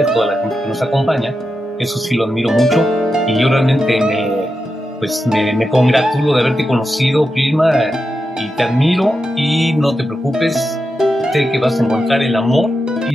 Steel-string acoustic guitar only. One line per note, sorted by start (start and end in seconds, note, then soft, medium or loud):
0.00 1.16 G#3 medium
0.07 0.68 A#2 medium
0.07 0.72 D4 medium
0.50 2.66 G#4 medium
0.73 1.34 F3 medium
0.73 2.47 D4 medium
1.18 2.70 G#3 medium
1.40 2.00 F2 medium
2.04 2.65 F3 medium
2.48 2.58 C4 medium
2.58 2.69 D4 medium
2.70 3.30 F2 medium
2.70 3.34 F3 medium
2.70 3.78 A3 medium
2.70 3.35 D#4 medium
2.70 3.12 A4 medium
3.12 5.28 A4 medium
3.35 3.96 F3 medium
3.35 5.07 D#4 medium
3.79 5.28 A3 medium
3.99 4.61 C3 medium
4.65 5.26 F3 medium
5.09 5.28 D#4 medium
5.32 5.92 F2 medium
5.32 5.94 D#4 medium
5.75 7.90 A4 medium
5.95 6.57 F3 medium
5.95 7.70 D#4 medium
6.40 7.90 A3 medium
6.61 7.22 C3 medium
7.26 7.88 F3 medium
7.71 7.90 D#4 medium
7.92 8.53 C3 medium
7.92 8.37 E4 medium
8.38 8.58 E4 medium
8.57 9.19 E3 medium
8.57 10.32 E4 medium
9.02 10.52 A#3 medium
9.24 9.84 G2 medium
9.90 10.50 E3 medium
10.33 10.52 E4 medium
10.54 11.15 C3 medium
10.54 11.20 E4 medium
10.99 13.11 G4 medium
11.20 11.81 E3 medium
11.20 12.95 E4 medium
11.64 13.11 A#3 medium
11.85 12.46 G2 medium
12.51 13.11 E3 medium
12.96 13.11 E4 medium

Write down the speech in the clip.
a toda la gente que nos acompaña. Eso sí lo admiro mucho y yo realmente me, pues me, me congratulo de haberte conocido, Prima, y te admiro y no te preocupes, sé que vas a encontrar el amor y